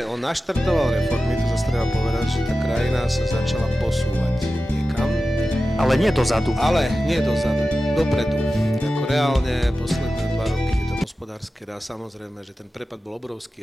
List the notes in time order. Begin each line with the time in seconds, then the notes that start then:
0.55 E1 E3 B3 E4 G4 B4 D5
0.69 E4 G4 B4
0.83 E1
0.97 E4 G4 B4
1.10 E1 E3 B3 E4 G4 B4 E5
1.37 A1 B3 E4 G4 B4
1.65 E1 F#5
1.80 E4 G4 B4
1.93 E1 B3 E4 G4 B4
2.21 E1 E3 B3 E4 G4 B4
2.34 E4 G4 B4
2.48 D2 B3 E4 G4 B4 E5
2.75 E1 D3 E3 G3 G4 C5
2.90 G3 G4 C5
3.04 E1
3.17 G3 G4 C5
3.31 E1 D3 E3 G3 G4 C5
3.58 E1 D3 G3 G4 C5
3.71 G3 G4 C5
3.87 E1
3.99 G3 G4 C5
4.13 B1 D3 G3 G4 C5
4.41 E2 D3 E3 G3 G4 C5
4.54 G3 G4 C5
4.69 D2 D3 G3 G4 C5
4.97 E1 E2 E3 A3 C4 E4 B4 D5
5.10 A3 C4 E4 B4
5.25 E1
5.37 A3 C4 E4 B4
5.51 E1 E2 E3 A3 C4 E4 B4 E5
5.79 A1 A3 C4 E4 B4
5.92 A3 C4 E4 B4
6.06 E1 F#5
6.18 A3 C4 E4 B4
6.32 E1 A3 C4 E4 B4
6.60 E1 E2 E3 A3 C4 E4 B4
6.74 A3 C4 E4 B4
6.89 C#2 A3 C4 E4 B4 E5
7.09 C5
7.14 D2 D3 D4 F#4 A4 D5
7.28 D4 F#4 A4
7.44 D2
7.56 D4 F#4 A4
7.71 D2 D3 D4 F#4 A4
7.98 D2 D3 D4 F#4 A4
8.11 D4 F#4 A4
8.27 D2
8.38 D4 F#4 A4
8.52 A2 D3 D4 F#4 A4
8.80 D3 D4 F#4 A4
8.95 D4 F#4 A4
9.09 C3 D3 D4 F#4 A4
9.35 E1 E3 B3 E4 G4 B4, kick, closed hi-hat
9.47 E4 G4 B4
9.63 E1, kick, closed hi-hat
9.74 E4 G4 B4
9.88 E1 E3 B3 E4 G4 B4 E5, snare, closed hi-hat
10.16 A1 B3 E4 G4 B4, closed hi-hat
10.29 E4 G4 B4
10.46 E1 G5, closed hi-hat
10.57 E4 G4 B4
10.70 E1 B3 E4 G4 B4, kick, closed hi-hat
10.97 E3 B3 E4 G4 B4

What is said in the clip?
že... on naštartoval reformy, to zase treba povedať, že tá krajina sa začala posúvať niekam ale nie dozadu. Ale nie dozadu, dopredu. Ako reálne posledné dva roky je tam hospodársky rast, samozrejme, že ten prepad bol obrovský,